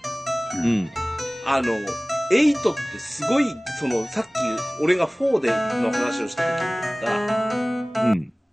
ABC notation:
X:1
M:3/4
L:1/16
Q:1/4=66
K:Amix
V:1 name="Harpsichord"
d e f2 A B2 c d e2 d | c2 e2 g f2 e d4 | c2 B2 c2 _e6 |]
V:2 name="Harpsichord"
z12 | z12 | A, B, C2 E, F,2 ^G, A, B,2 A, |]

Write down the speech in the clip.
うん。あの、8ってすごい、その、さっき俺が4での話をした時に言った、うん。